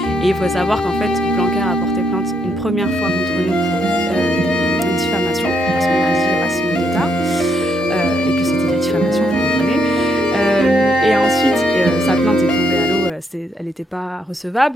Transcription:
<<
  \new Staff \with { instrumentName = "Violin" } { \time 4/4 \key bes \mixolydian \tempo 4 = 93 g'2.~ g'8 r8 | ees''4 f''8 f''8 ees''8 ees''8 f''4 | ees''8 ees''4. f''4 d''4~ | d''4 c''4 ees''8 d''4. |
c''4 f''8 ees''8 d''8 c''8 f''4 | }
  \new Staff \with { instrumentName = "Grand piano" } { \time 4/4 \key bes \mixolydian <ees, bes>16 bes,16 <d' g'>16 bes8 bes,16 <d' g'>16 bes16 bes,16 bes16 <d' g'>16 bes,8 bes16 <d' g'>16 bes,16 | \tuplet 3/2 { f,8 f8 ees'8 f'8 bes'8 f'8 f,8 f8 ees'8 f'8 bes'8 f'8 } | \tuplet 3/2 { f,8 f8 ees'8 f'8 bes'8 f'8 f,8 f8 ees'8 f'8 bes'8 f'8 } | \tuplet 3/2 { f,8 c8 ees'8 f'8 aes'8 f'8 f,8 c8 ees'8 f'8 aes'8 f'8 } |
\tuplet 3/2 { f,8 c8 ees'8 f'8 aes'8 f'8 f,8 c8 ees'8 f'8 aes'8 f'8 } | }
  \new Staff \with { instrumentName = "Cello" } { \time 4/4 \key bes \mixolydian r1 | r8 f4 aes8 bes2 | c'4. bes8 f2 | r8 f4 aes8 bes2 |
c'4. bes8 f2 | }
>>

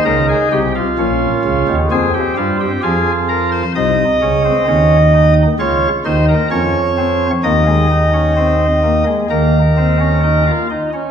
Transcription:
<<
  \new Staff \with { instrumentName = "Pipe organ" } { \time 4/4 \key f \minor \tempo 4 = 65 << { bes'16 aes'16 g'16 f'4~ f'16 aes'16 g'16 f'16 g'16 aes'8 bes'16 c''16 | \key c \phrygian ees''2 des''8 c''16 bes'16 des''4 | ees''2 bes'4. r8 | } \\ { ees'4 des'4 c'4 f'4 | ees'8 des'16 c'16 des'8 ees'8 f'8 ees'8 des'8 c'8 | bes16 aes16 ees'16 des'16 c'8 bes16 aes16 bes8 c'16 des'16 ees'16 f'16 ees'16 des'16 | } >> }
  \new Staff \with { instrumentName = "Pipe organ" } { \clef bass \time 4/4 \key f \minor <des, des>8 <c, c>8 <bes,, bes,>8 <des, des>16 <ees, ees>16 <f, f>8 <g, g>8 <f, f>4 | \key c \phrygian <c, c>8 <des, des>8 <ees, ees>4 <des, des>8 <ees, ees>8 <f, f>4 | <ees, ees>2 <ees, ees>4. r8 | }
>>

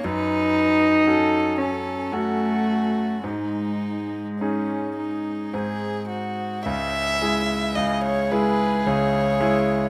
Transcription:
<<
  \new Staff \with { instrumentName = "Violin" } { \time 3/4 \key cis \minor \tempo 4 = 54 b'4 a'8 a'8 fis'4 | dis'4 cis'8 dis'8 gis'8 fis'8 | e''4 dis''16 cis''16 b'8 cis''4 | }
  \new Staff \with { instrumentName = "Cello" } { \time 3/4 \key cis \minor dis'4. cis'8 a4 | gis2 r4 | r4 gis'2 | }
  \new Staff \with { instrumentName = "Grand piano" } { \time 3/4 \key cis \minor fis,4 <cis' fis' a'>4 <cis' fis' a'>4 | gis,4 <cis' dis' gis'>4 <gis, bis dis' gis'>4 | <cis, cis>8 <gis e' gis'>8 <cis, cis>8 <gis e' gis'>8 <cis, cis>8 <gis e' gis'>8 | }
>>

